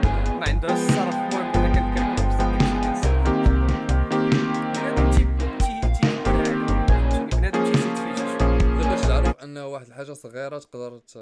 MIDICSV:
0, 0, Header, 1, 6, 480
1, 0, Start_track
1, 0, Tempo, 857143
1, 17, Time_signature, 4, 2, 24, 8
1, 5229, End_track
2, 0, Start_track
2, 0, Title_t, "Clean electric guitar"
2, 0, Program_c, 0, 27
2, 14, Note_on_c, 0, 59, 108
2, 20, Note_on_c, 0, 65, 100
2, 24, Note_on_c, 0, 68, 121
2, 199, Note_off_c, 0, 59, 0
2, 202, Note_off_c, 0, 65, 0
2, 204, Note_off_c, 0, 68, 0
2, 734, Note_on_c, 0, 59, 83
2, 739, Note_on_c, 0, 65, 75
2, 744, Note_on_c, 0, 68, 92
2, 919, Note_off_c, 0, 59, 0
2, 921, Note_off_c, 0, 65, 0
2, 924, Note_off_c, 0, 68, 0
2, 1098, Note_on_c, 0, 59, 109
2, 1102, Note_on_c, 0, 65, 97
2, 1108, Note_on_c, 0, 68, 119
2, 1214, Note_off_c, 0, 59, 0
2, 1216, Note_off_c, 0, 65, 0
2, 1219, Note_off_c, 0, 68, 0
2, 1451, Note_on_c, 0, 59, 82
2, 1456, Note_on_c, 0, 65, 78
2, 1461, Note_on_c, 0, 68, 92
2, 1688, Note_off_c, 0, 59, 0
2, 1690, Note_on_c, 0, 60, 87
2, 1693, Note_off_c, 0, 65, 0
2, 1696, Note_on_c, 0, 63, 81
2, 1698, Note_off_c, 0, 68, 0
2, 1700, Note_on_c, 0, 70, 97
2, 2174, Note_off_c, 0, 60, 0
2, 2176, Note_off_c, 0, 63, 0
2, 2179, Note_off_c, 0, 70, 0
2, 2650, Note_on_c, 0, 60, 83
2, 2655, Note_on_c, 0, 63, 75
2, 2660, Note_on_c, 0, 70, 91
2, 2837, Note_off_c, 0, 60, 0
2, 2839, Note_off_c, 0, 63, 0
2, 2842, Note_off_c, 0, 70, 0
2, 3016, Note_on_c, 0, 60, 106
2, 3021, Note_on_c, 0, 63, 96
2, 3026, Note_on_c, 0, 70, 118
2, 3134, Note_off_c, 0, 60, 0
2, 3136, Note_off_c, 0, 63, 0
2, 3139, Note_off_c, 0, 70, 0
2, 3139, Note_on_c, 0, 79, 72
2, 3255, Note_off_c, 0, 79, 0
2, 3265, Note_on_c, 0, 77, 70
2, 3370, Note_off_c, 0, 77, 0
2, 3374, Note_on_c, 0, 60, 82
2, 3378, Note_on_c, 0, 63, 74
2, 3381, Note_on_c, 0, 75, 60
2, 3384, Note_on_c, 0, 70, 92
2, 3616, Note_off_c, 0, 60, 0
2, 3618, Note_off_c, 0, 63, 0
2, 3621, Note_off_c, 0, 70, 0
2, 3836, Note_off_c, 0, 75, 0
2, 3853, Note_on_c, 0, 58, 109
2, 3857, Note_on_c, 0, 61, 102
2, 3862, Note_on_c, 0, 68, 116
2, 4039, Note_off_c, 0, 58, 0
2, 4041, Note_off_c, 0, 61, 0
2, 4043, Note_off_c, 0, 68, 0
2, 4572, Note_on_c, 0, 58, 85
2, 4576, Note_on_c, 0, 61, 74
2, 4581, Note_on_c, 0, 65, 90
2, 4758, Note_off_c, 0, 58, 0
2, 4760, Note_off_c, 0, 61, 0
2, 4762, Note_off_c, 0, 65, 0
2, 4939, Note_on_c, 0, 58, 108
2, 4944, Note_on_c, 0, 61, 96
2, 4949, Note_on_c, 0, 68, 118
2, 5055, Note_off_c, 0, 58, 0
2, 5057, Note_off_c, 0, 61, 0
2, 5060, Note_off_c, 0, 68, 0
2, 5229, End_track
3, 0, Start_track
3, 0, Title_t, "Electric grand piano"
3, 0, Program_c, 1, 2
3, 379, Note_on_c, 1, 53, 85
3, 382, Note_on_c, 1, 56, 77
3, 386, Note_on_c, 1, 59, 80
3, 390, Note_on_c, 1, 79, 95
3, 831, Note_off_c, 1, 53, 0
3, 832, Note_off_c, 1, 56, 0
3, 834, Note_off_c, 1, 59, 0
3, 836, Note_off_c, 1, 79, 0
3, 859, Note_on_c, 1, 53, 83
3, 862, Note_on_c, 1, 56, 76
3, 863, Note_on_c, 1, 59, 76
3, 867, Note_on_c, 1, 79, 90
3, 1311, Note_off_c, 1, 53, 0
3, 1312, Note_off_c, 1, 56, 0
3, 1313, Note_off_c, 1, 59, 0
3, 1315, Note_off_c, 1, 79, 0
3, 1336, Note_on_c, 1, 53, 81
3, 1339, Note_on_c, 1, 56, 73
3, 1344, Note_on_c, 1, 59, 71
3, 1346, Note_on_c, 1, 79, 84
3, 1680, Note_off_c, 1, 53, 0
3, 1682, Note_off_c, 1, 56, 0
3, 1684, Note_off_c, 1, 59, 0
3, 1685, Note_off_c, 1, 79, 0
3, 1820, Note_on_c, 1, 51, 79
3, 1824, Note_on_c, 1, 58, 70
3, 1826, Note_on_c, 1, 60, 72
3, 1829, Note_on_c, 1, 67, 89
3, 2272, Note_off_c, 1, 51, 0
3, 2274, Note_off_c, 1, 58, 0
3, 2275, Note_off_c, 1, 60, 0
3, 2276, Note_off_c, 1, 67, 0
3, 2298, Note_on_c, 1, 51, 89
3, 2300, Note_on_c, 1, 58, 78
3, 2305, Note_on_c, 1, 60, 84
3, 2307, Note_on_c, 1, 67, 98
3, 2751, Note_off_c, 1, 51, 0
3, 2752, Note_off_c, 1, 58, 0
3, 2754, Note_off_c, 1, 60, 0
3, 2755, Note_off_c, 1, 67, 0
3, 2779, Note_on_c, 1, 51, 82
3, 2783, Note_on_c, 1, 58, 76
3, 2785, Note_on_c, 1, 60, 75
3, 2789, Note_on_c, 1, 67, 87
3, 2890, Note_off_c, 1, 51, 0
3, 2892, Note_off_c, 1, 58, 0
3, 2893, Note_off_c, 1, 60, 0
3, 2895, Note_off_c, 1, 67, 0
3, 3498, Note_on_c, 1, 51, 84
3, 3503, Note_on_c, 1, 58, 76
3, 3504, Note_on_c, 1, 60, 79
3, 3508, Note_on_c, 1, 67, 91
3, 3841, Note_off_c, 1, 51, 0
3, 3843, Note_off_c, 1, 58, 0
3, 3844, Note_off_c, 1, 60, 0
3, 3846, Note_off_c, 1, 67, 0
3, 4217, Note_on_c, 1, 53, 85
3, 4220, Note_on_c, 1, 58, 77
3, 4222, Note_on_c, 1, 61, 78
3, 4225, Note_on_c, 1, 68, 94
3, 4670, Note_off_c, 1, 53, 0
3, 4671, Note_off_c, 1, 58, 0
3, 4673, Note_off_c, 1, 61, 0
3, 4674, Note_off_c, 1, 68, 0
3, 4701, Note_on_c, 1, 53, 82
3, 4703, Note_on_c, 1, 58, 78
3, 4707, Note_on_c, 1, 61, 75
3, 4709, Note_on_c, 1, 68, 92
3, 5152, Note_off_c, 1, 53, 0
3, 5153, Note_off_c, 1, 58, 0
3, 5155, Note_off_c, 1, 61, 0
3, 5156, Note_off_c, 1, 68, 0
3, 5176, Note_on_c, 1, 53, 77
3, 5179, Note_on_c, 1, 58, 72
3, 5181, Note_on_c, 1, 61, 72
3, 5184, Note_on_c, 1, 68, 87
3, 5229, Note_off_c, 1, 53, 0
3, 5229, Note_off_c, 1, 58, 0
3, 5229, Note_off_c, 1, 61, 0
3, 5229, Note_off_c, 1, 68, 0
3, 5229, End_track
4, 0, Start_track
4, 0, Title_t, "FM bass"
4, 0, Program_c, 2, 39
4, 20, Note_on_c, 2, 31, 97
4, 171, Note_off_c, 2, 31, 0
4, 259, Note_on_c, 2, 31, 93
4, 336, Note_off_c, 2, 31, 0
4, 865, Note_on_c, 2, 31, 98
4, 1148, Note_off_c, 2, 31, 0
4, 1219, Note_on_c, 2, 31, 98
4, 1628, Note_off_c, 2, 31, 0
4, 1698, Note_on_c, 2, 36, 97
4, 1850, Note_off_c, 2, 36, 0
4, 1938, Note_on_c, 2, 36, 99
4, 2090, Note_off_c, 2, 36, 0
4, 2177, Note_on_c, 2, 36, 94
4, 2255, Note_off_c, 2, 36, 0
4, 2785, Note_on_c, 2, 36, 97
4, 3068, Note_off_c, 2, 36, 0
4, 3264, Note_on_c, 2, 34, 82
4, 3334, Note_off_c, 2, 34, 0
4, 3505, Note_on_c, 2, 31, 81
4, 3574, Note_off_c, 2, 31, 0
4, 3745, Note_on_c, 2, 31, 83
4, 3814, Note_off_c, 2, 31, 0
4, 3856, Note_on_c, 2, 34, 100
4, 4009, Note_off_c, 2, 34, 0
4, 4099, Note_on_c, 2, 34, 95
4, 4176, Note_off_c, 2, 34, 0
4, 4706, Note_on_c, 2, 34, 95
4, 4988, Note_off_c, 2, 34, 0
4, 5057, Note_on_c, 2, 34, 99
4, 5229, Note_off_c, 2, 34, 0
4, 5229, End_track
5, 0, Start_track
5, 0, Title_t, "Muted clean electric guitar strokes"
5, 378, Note_on_c, 9, 29, 31
5, 434, Note_off_c, 9, 29, 0
5, 1338, Note_on_c, 9, 29, 88
5, 1394, Note_off_c, 9, 29, 0
5, 2297, Note_on_c, 9, 29, 31
5, 2353, Note_off_c, 9, 29, 0
5, 3261, Note_on_c, 9, 29, 85
5, 3317, Note_off_c, 9, 29, 0
5, 4219, Note_on_c, 9, 29, 32
5, 4275, Note_off_c, 9, 29, 0
5, 5180, Note_on_c, 9, 29, 86
5, 5229, Note_off_c, 9, 29, 0
5, 5229, End_track
6, 0, Start_track
6, 0, Title_t, "Drums"
6, 18, Note_on_c, 9, 36, 127
6, 19, Note_on_c, 9, 42, 67
6, 74, Note_off_c, 9, 36, 0
6, 75, Note_off_c, 9, 42, 0
6, 144, Note_on_c, 9, 42, 39
6, 200, Note_off_c, 9, 42, 0
6, 258, Note_on_c, 9, 42, 88
6, 314, Note_off_c, 9, 42, 0
6, 385, Note_on_c, 9, 42, 40
6, 441, Note_off_c, 9, 42, 0
6, 498, Note_on_c, 9, 38, 117
6, 498, Note_on_c, 9, 42, 64
6, 554, Note_off_c, 9, 38, 0
6, 554, Note_off_c, 9, 42, 0
6, 625, Note_on_c, 9, 42, 37
6, 681, Note_off_c, 9, 42, 0
6, 736, Note_on_c, 9, 42, 89
6, 792, Note_off_c, 9, 42, 0
6, 863, Note_on_c, 9, 42, 37
6, 919, Note_off_c, 9, 42, 0
6, 975, Note_on_c, 9, 36, 124
6, 977, Note_on_c, 9, 42, 61
6, 1031, Note_off_c, 9, 36, 0
6, 1033, Note_off_c, 9, 42, 0
6, 1104, Note_on_c, 9, 42, 38
6, 1160, Note_off_c, 9, 42, 0
6, 1218, Note_on_c, 9, 42, 95
6, 1274, Note_off_c, 9, 42, 0
6, 1344, Note_on_c, 9, 42, 39
6, 1400, Note_off_c, 9, 42, 0
6, 1457, Note_on_c, 9, 38, 121
6, 1457, Note_on_c, 9, 42, 66
6, 1513, Note_off_c, 9, 38, 0
6, 1513, Note_off_c, 9, 42, 0
6, 1583, Note_on_c, 9, 42, 39
6, 1639, Note_off_c, 9, 42, 0
6, 1697, Note_on_c, 9, 42, 92
6, 1753, Note_off_c, 9, 42, 0
6, 1824, Note_on_c, 9, 42, 38
6, 1880, Note_off_c, 9, 42, 0
6, 1937, Note_on_c, 9, 36, 110
6, 1938, Note_on_c, 9, 42, 64
6, 1993, Note_off_c, 9, 36, 0
6, 1994, Note_off_c, 9, 42, 0
6, 2064, Note_on_c, 9, 38, 37
6, 2064, Note_on_c, 9, 42, 37
6, 2120, Note_off_c, 9, 38, 0
6, 2120, Note_off_c, 9, 42, 0
6, 2178, Note_on_c, 9, 42, 84
6, 2234, Note_off_c, 9, 42, 0
6, 2305, Note_on_c, 9, 42, 38
6, 2361, Note_off_c, 9, 42, 0
6, 2418, Note_on_c, 9, 38, 116
6, 2418, Note_on_c, 9, 42, 64
6, 2474, Note_off_c, 9, 38, 0
6, 2474, Note_off_c, 9, 42, 0
6, 2545, Note_on_c, 9, 42, 38
6, 2601, Note_off_c, 9, 42, 0
6, 2657, Note_on_c, 9, 42, 86
6, 2713, Note_off_c, 9, 42, 0
6, 2784, Note_on_c, 9, 42, 36
6, 2840, Note_off_c, 9, 42, 0
6, 2895, Note_on_c, 9, 36, 112
6, 2896, Note_on_c, 9, 42, 59
6, 2951, Note_off_c, 9, 36, 0
6, 2952, Note_off_c, 9, 42, 0
6, 3023, Note_on_c, 9, 42, 37
6, 3079, Note_off_c, 9, 42, 0
6, 3136, Note_on_c, 9, 36, 63
6, 3136, Note_on_c, 9, 42, 87
6, 3192, Note_off_c, 9, 36, 0
6, 3192, Note_off_c, 9, 42, 0
6, 3261, Note_on_c, 9, 42, 37
6, 3317, Note_off_c, 9, 42, 0
6, 3375, Note_on_c, 9, 38, 123
6, 3375, Note_on_c, 9, 42, 62
6, 3431, Note_off_c, 9, 38, 0
6, 3431, Note_off_c, 9, 42, 0
6, 3501, Note_on_c, 9, 42, 38
6, 3557, Note_off_c, 9, 42, 0
6, 3613, Note_on_c, 9, 42, 88
6, 3669, Note_off_c, 9, 42, 0
6, 3741, Note_on_c, 9, 42, 36
6, 3797, Note_off_c, 9, 42, 0
6, 3854, Note_on_c, 9, 42, 63
6, 3855, Note_on_c, 9, 36, 118
6, 3910, Note_off_c, 9, 42, 0
6, 3911, Note_off_c, 9, 36, 0
6, 3980, Note_on_c, 9, 42, 37
6, 4036, Note_off_c, 9, 42, 0
6, 4096, Note_on_c, 9, 42, 84
6, 4152, Note_off_c, 9, 42, 0
6, 4222, Note_on_c, 9, 42, 37
6, 4278, Note_off_c, 9, 42, 0
6, 4335, Note_on_c, 9, 38, 115
6, 4335, Note_on_c, 9, 42, 60
6, 4391, Note_off_c, 9, 38, 0
6, 4391, Note_off_c, 9, 42, 0
6, 4461, Note_on_c, 9, 42, 36
6, 4517, Note_off_c, 9, 42, 0
6, 4576, Note_on_c, 9, 42, 84
6, 4632, Note_off_c, 9, 42, 0
6, 4701, Note_on_c, 9, 42, 35
6, 4757, Note_off_c, 9, 42, 0
6, 4816, Note_on_c, 9, 42, 59
6, 4818, Note_on_c, 9, 36, 122
6, 4872, Note_off_c, 9, 42, 0
6, 4874, Note_off_c, 9, 36, 0
6, 4943, Note_on_c, 9, 42, 36
6, 4999, Note_off_c, 9, 42, 0
6, 5056, Note_on_c, 9, 42, 88
6, 5112, Note_off_c, 9, 42, 0
6, 5182, Note_on_c, 9, 42, 36
6, 5229, Note_off_c, 9, 42, 0
6, 5229, End_track
0, 0, End_of_file